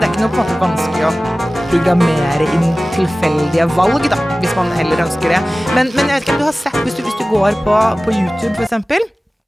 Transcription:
Already playing: F3 F4
0.01 D#2 G#3 C#4 C#5 C#6, cowbell, high conga, short guiro, maracas
0.16 F#2 F#3, cowbell, high conga, low agogo, long guiro, maracas
0.30 G#2 F#3 G#3 F#4 F#5, high conga, maracas
0.46 F2 A#2 A#3, cowbell, high conga, low timbale, low agogo, short guiro, maracas
0.61 A2 A3 A4 A5, short guiro, maracas
0.78 D#3, cowbell, high conga, low agogo, long guiro, maracas
0.92 A2 F3 A3 F4 F5, high conga, low agogo, maracas
1.08 cowbell, high conga, short guiro, maracas
1.23 A#1 C3 A#3 A#4 A#5, high conga, low agogo, short guiro, maracas
1.38 A#2 G#3 A#3 G#4 G#5, cowbell, high conga, low conga, low agogo, long guiro, maracas
1.53 A#2 C#3 F3 A#3 F4 F5, cowbell, high conga, low conga, maracas
1.68 A#1 C#3 C#4, cowbell, high conga, low timbale, low agogo, short guiro, maracas
1.85 G#3 G#4 G#5, high conga, low agogo, short guiro, maracas
1.99 G#2 F3 G#3 A#3 F4 F5, cowbell, high conga, long guiro, maracas
2.15 F3 F4, high conga, maracas
2.30 G#3 G#4 G#5, cowbell, high conga, low agogo, short guiro, maracas
2.46 D#2 G#3 C#4 C#5 C#6, cowbell, high conga, short guiro, maracas
2.61 F#2 F#3, cowbell, high conga, low agogo, long guiro, maracas
2.76 G#2 F#3 G#3 F#4 F#5, high conga, maracas
2.92 F2 A#2 A#3, cowbell, high conga, low timbale, low agogo, short guiro, maracas
3.07 A2 A3 A4 A5, high conga, short guiro, maracas
3.22 D#3, cowbell, high conga, low agogo, long guiro, maracas
3.38 F3 F4 F5, high conga, low agogo, maracas
3.53 cowbell, high conga, short guiro, maracas
3.68 A#1 C3 A#3 A#4 A#5, high conga, low agogo, short guiro, maracas
3.83 A#2 G#3 A#3 G#4 G#5, cowbell, high conga, low conga, low agogo, long guiro, maracas
3.99 G#1 A#2 C#3 F3 A#3 F4 F5, cowbell, high conga, low conga
4.13 A#1 C#3 C#4, cowbell, high conga, low timbale, low agogo, short guiro, maracas
4.29 G#3 G#4 G#5, high conga, low agogo, short guiro, maracas
4.44 G#2 F3 G#3 A#3 F4 F5, cowbell, high conga, long guiro, maracas
4.61 F3 F4, high conga
4.75 G#3 G#4 G#5, cowbell, high conga, low agogo, short guiro, maracas
4.90 D#2 G#3 C#4 C#5 C#6, cowbell, high conga, short guiro, maracas
5.06 F#2 F#3, cowbell, high conga, low agogo, long guiro, maracas
5.21 G#2 F#3 G#3 F#4 F#5, high conga, maracas
5.36 F2, cowbell, high conga, low agogo, short guiro, maracas
5.52 A3 A4 A5, high conga, short guiro, maracas
5.66 F2 D#3 F3 A3 F4 A4 C5, cowbell, high conga, high timbale, long guiro, maracas
5.96 F2 D#3 F3 A3 F4 A4 C5, cowbell, high conga, high timbale, long guiro, maracas
6.27 A#1 C#3 F3 G#3 A#3 F4 G#4 A#4, cowbell, high conga, high timbale, long guiro, maracas
6.73 A#1 C#3 F3 G#3 A#3 F4 G#4 A#4, cowbell, high conga, high timbale, long guiro, maracas
6.88 F3 F4 F5, cowbell, high conga, maracas
7.04 G#3 G#4 G#5 C#6, high conga, maracas
7.19 A#5, cowbell, high conga, low agogo, maracas
7.34 D#2 C#4 C#5 G#5 C#6, cowbell, high conga, maracas
7.50 C#6, cowbell, high conga, low agogo, maracas
7.66 F#3 F#4 F#5 A#5, high conga
7.80 F2 G#5, cowbell, high conga, low agogo, maracas
7.96 A3 A4 D#5 A5, high conga, maracas
8.11 A5, cowbell, high conga, low agogo, maracas
8.27 C4 C5 F5 C6, high conga, low agogo
8.41 D#5, cowbell, high conga, maracas
8.57 A#1 F3 F4 F5, high conga, low agogo, maracas

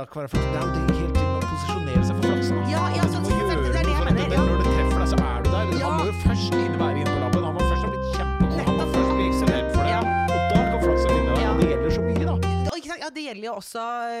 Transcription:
0.34 C2 C3 D#3 G3 C4 G4, high conga
0.61 G4, high conga
0.88 D#3 G3 C4 G4, high conga
1.15 F2 C4, high conga
1.42 F4, muted nylon-string guitar stroke, high conga
1.68 G#4, high conga
1.95 G2 F3 G#3 C4 F4, high conga
2.22 F3 G#3 B3 C4 F4, high conga
2.50 G3 B3 F4, high conga
2.76 D4, high conga
3.03 G3 B3 F4, high conga
3.30 C2 C5
3.57 muted nylon-string guitar stroke, high conga
3.84 G4, high conga
4.10 C2 D#3 G3 C4 G4, high conga
4.37 D#3 G3 C4 G4 C5, high conga
4.64 C3 D#3 G3 C4 G4, high conga
4.91 G4, high conga
5.18 D#3 G3 C4 G4, high conga
5.45 F2 C4, high conga
5.71 F4, muted nylon-string guitar stroke, high conga
5.99 G#4, high conga
6.25 G2 F3 G#3 C4 F4, high conga
6.51 F3 G#3 B3 C4 F4, high conga
6.79 G3 B3 F4, high conga
7.06 D4, high conga
7.33 G3 B3 F4, high conga
7.59 C2 C5
7.86 muted nylon-string guitar stroke, high conga
8.13 G4, high conga
8.40 C2 D#3 G3 C4 G4, high conga
8.67 D#3 G3 C4 G4 C5, high conga
8.94 C3 D#3 G3 C4 G4, high bongo, high conga
9.21 high bongo, high conga
9.47 D#3 G3 C4 D#4 G4, high bongo, high conga
9.74 F2 F4 F5, high bongo, high conga
10.01 G5, muted nylon-string guitar stroke, high bongo, high conga
10.28 C5 F5, high conga
10.55 C2 D#3 A3 C4 D#4 F4, high bongo, low bongo, high conga
10.82 D#3 A3 C4 F4 C5, high bongo, high conga
11.08 C3 E3 A#3 C4 E4 C5, high bongo, high conga
11.35 G4 A#4, high bongo, high conga
11.62 E3 A#3 C4 E4, high bongo, high conga
11.89 F2, high bongo
12.15 muted nylon-string guitar stroke, high bongo, high conga
12.42 G4, high conga

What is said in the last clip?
av hver flaks Det er jo det hele tiden å posisjonere seg for flaksen. da. Ja, ja, at du må så, gjøre det noe for at det, når det treffer deg, så er du der. Han må jo først inne være inne på laben. Han må først ha blitt kjempegod. Nettopp, han må først bli eksponert for det. Og da kan flaksen finne deg. Og det gjelder så mye, da. Ja, det gjelder jo også